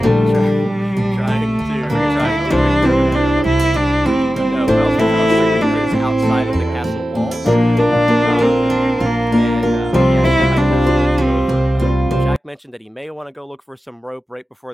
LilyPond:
<<
  \new Staff \with { instrumentName = "Upright piano" } { \time 4/4 \key c \mixolydian \tempo 4 = 97 r1 | <g c' e' c''>16 r16 <g c' e' b' c''>4~ <g c' e' b' c''>16 r4. r16 <a c' e' c''>8~ | <a c' e' c''>16 r16 <a c' e' fis' g'>4~ <a c' e' fis' g'>16 r2 r16 | <bes d' f' d''>8 r16 <bes d' f' d''>16 r16 <bes d' f' a'>4~ <bes d' f' a'>16 r4. |
<g c' f' c''>8 r16 <g c' f' c''>16 r16 <g c' f' c''>4~ <g c' f' c''>16 r4. | }
  \new Staff \with { instrumentName = "Steel-string acoustic guitar" } { \time 4/4 \key c \mixolydian g8 d'4 d'8 a'8 d'8 bes8 d'8 | g8 e'8 c'8 d'16 e'16 g'8 e'8 c'8 c'8 | c'8 e'8 c'8 e'8 a'8 e'8 c'8 d'16 e'16 | d'8 d'8 f'8 bes'8 d'8 f'8 bes'8 f'8 |
g8 g8 c'8 f'8 g8 c'8 f'8 c'8 | }
  \new Staff \with { instrumentName = "Cello" } { \time 4/4 \key c \mixolydian a8 g4. a4 d'8 e'8 | d'8 c'8 d'8 e'8 d'8 c'8 c'8 d'8 | e'4 d'8 c'4. r4 | bes8 d'4 c'4 bes4 r8 |
c'8 e'8 d'4 c'4 r4 | }
  \new Staff \with { instrumentName = "Nylon-string guitar" } { \time 4/4 \key c \mixolydian <bes, d g d' g' a'>4 <bes, d g>8 <bes, d g>8 <bes, d g>8 r8 <bes, d g>8 <bes, d g>8 | <c e g c' e' c''>4 <c e>8 <c e g>8 <c e g>8 r8 <c e g>8 <a, e a>8 | <a, e a c' e' a'>4 <a, e a>8 <a, e a>8 <a, e a>8 r8 <a, e a>8 <a, e a>8 | <bes, f bes d' f' bes'>8 <bes d' f' bes'>8 <bes d' f' bes'>8 <bes d' f' bes'>4. <bes d' f' bes'>8 <bes d' f' bes'>8 |
<c f g c' f' c''>8 <g c' c''>8 <g c' f' c''>8 <g c' f' c''>4. <g c' f' c''>8 <g c' f' c''>8 | }
  \new Staff \with { instrumentName = "Upright bass" } { \clef bass \time 4/4 \key c \mixolydian bes,,4. bes,,4 d,4. | c,4. c,4 f,,8 g,,8 a,,8 | a,,4. a,,4 e,4. | bes,,8. bes,,4.~ bes,,16 bes,,4. |
c,8. c,4.~ c,16 c,4 c,8 | }
>>